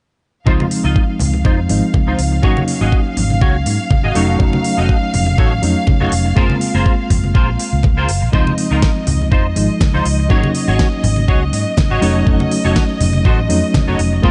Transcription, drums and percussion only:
0.47 kick loud
0.60 high conga medium
0.71 open hi-hat medium
0.96 kick loud
1.19 open hi-hat loud
1.19 low conga medium
1.33 high conga medium
1.45 kick loud
1.69 open hi-hat loud
1.94 kick loud
1.94 high conga medium
2.19 open hi-hat medium
2.43 kick loud
2.57 high conga medium
2.68 open hi-hat loud
2.92 kick loud
3.17 open hi-hat loud
3.17 low conga medium
3.30 high conga medium
3.41 kick loud
3.66 open hi-hat loud
3.91 kick loud
3.91 high conga medium
4.15 open hi-hat loud
4.40 kick loud
4.53 high conga medium
4.64 open hi-hat loud
4.89 kick loud
5.14 open hi-hat loud
5.14 low conga medium
5.26 high conga medium
5.38 kick loud
5.63 open hi-hat loud
5.87 kick loud
5.87 high conga medium
6.12 open hi-hat loud
6.37 kick loud
6.50 high conga medium
6.61 open hi-hat loud
6.86 kick loud
7.10 kick medium
7.10 open hi-hat loud
7.10 low conga medium
7.24 high conga medium
7.35 kick loud
7.59 open hi-hat loud
7.83 kick loud
7.83 high conga medium
8.09 open hi-hat loud
8.33 kick loud
8.47 high conga medium
8.58 open hi-hat loud
8.82 kick loud
8.82 snare loud
9.07 open hi-hat loud
9.07 low conga medium
9.22 high conga medium
9.32 kick loud
9.56 open hi-hat loud
9.81 kick loud
9.81 snare loud
9.81 high conga medium
10.05 open hi-hat loud
10.30 kick loud
10.44 high conga medium
10.55 open hi-hat medium
10.79 kick loud
10.79 snare loud
11.04 open hi-hat medium
11.04 low conga medium
11.16 high conga medium
11.28 kick loud
11.53 open hi-hat loud
11.77 kick loud
11.77 snare loud
11.77 high conga medium
12.02 open hi-hat medium
12.27 kick loud
12.40 high conga medium
12.51 open hi-hat medium
12.76 kick loud
12.76 snare loud
13.01 open hi-hat loud
13.01 low conga medium
13.13 high conga medium
13.25 kick loud
13.50 open hi-hat loud
13.74 kick loud
13.74 snare loud
13.74 high conga medium
13.99 open hi-hat medium
14.23 kick loud

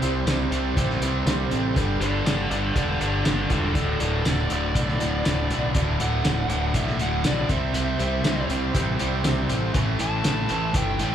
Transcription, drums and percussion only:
0.02 closed hi-hat medium
0.27 snare loud
0.27 closed hi-hat medium
0.27 tambourine loud
0.52 closed hi-hat medium
0.77 kick medium
0.77 closed hi-hat medium
0.90 snare soft
1.02 closed hi-hat medium
1.27 snare loud
1.27 closed hi-hat medium
1.27 tambourine loud
1.51 closed hi-hat medium
1.76 kick medium
1.76 closed hi-hat medium
2.01 closed hi-hat medium
2.26 snare loud
2.26 closed hi-hat medium
2.26 tambourine loud
2.51 closed hi-hat medium
2.76 kick medium
2.76 closed hi-hat medium
3.01 closed hi-hat medium
3.25 snare loud
3.25 closed hi-hat medium
3.25 tambourine loud
3.50 kick medium
3.50 closed hi-hat medium
3.75 kick medium
3.75 closed hi-hat medium
4.00 closed hi-hat medium
4.25 snare loud
4.25 closed hi-hat medium
4.25 tambourine loud
4.50 closed hi-hat medium
4.75 kick medium
4.75 closed hi-hat medium
4.88 snare soft
5.00 closed hi-hat medium
5.25 snare loud
5.25 closed hi-hat loud
5.25 tambourine loud
5.50 closed hi-hat medium
5.75 kick loud
5.75 closed hi-hat medium
6.00 closed hi-hat medium
6.25 snare loud
6.25 closed hi-hat loud
6.25 tambourine loud
6.50 closed hi-hat medium
6.74 kick medium
6.74 closed hi-hat medium
6.87 snare soft
6.99 closed hi-hat medium
7.24 snare loud
7.24 closed hi-hat medium
7.24 tambourine loud
7.49 kick medium
7.49 closed hi-hat medium
7.74 closed hi-hat medium
8.00 closed hi-hat medium
8.24 snare loud
8.24 closed hi-hat medium
8.24 tambourine loud
8.50 closed hi-hat medium
8.75 kick medium
8.75 closed hi-hat loud
8.99 closed hi-hat medium
9.24 snare loud
9.24 closed hi-hat medium
9.24 tambourine loud
9.49 closed hi-hat medium
9.74 kick loud
9.74 closed hi-hat medium
9.99 closed hi-hat medium
10.24 snare loud
10.24 closed hi-hat loud
10.24 tambourine loud
10.49 closed hi-hat medium
10.74 kick medium
10.74 closed hi-hat medium
10.99 closed hi-hat medium

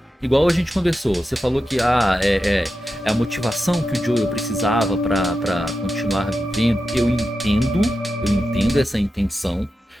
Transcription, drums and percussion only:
0.50 closed hi-hat medium
0.71 closed hi-hat soft
0.93 closed hi-hat medium
1.14 closed hi-hat soft
1.36 closed hi-hat medium
1.70 closed hi-hat soft
1.79 closed hi-hat medium
2.01 closed hi-hat soft
2.22 closed hi-hat medium
2.44 closed hi-hat soft
2.65 closed hi-hat medium
2.87 closed hi-hat soft
3.09 closed hi-hat medium
3.43 closed hi-hat soft
3.52 closed hi-hat medium
3.73 closed hi-hat soft
3.95 closed hi-hat medium
4.16 closed hi-hat soft
4.38 closed hi-hat medium
4.60 closed hi-hat soft
4.81 closed hi-hat medium
5.16 closed hi-hat soft
5.24 closed hi-hat medium
5.46 closed hi-hat soft
5.67 closed hi-hat medium
5.89 closed hi-hat soft
6.11 closed hi-hat medium
6.32 closed hi-hat soft
6.54 closed hi-hat medium
6.88 closed hi-hat soft
6.97 closed hi-hat medium
7.19 closed hi-hat soft
7.40 closed hi-hat medium
7.62 closed hi-hat soft
7.83 closed hi-hat medium
8.05 closed hi-hat soft
8.26 closed hi-hat medium
8.61 closed hi-hat soft
8.70 closed hi-hat medium

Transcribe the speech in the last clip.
Igual a gente conversou, você falou que ah, é, é, é a motivação que o Joel precisava pra continuar vivendo. Eu entendo, eu entendo essa intenção,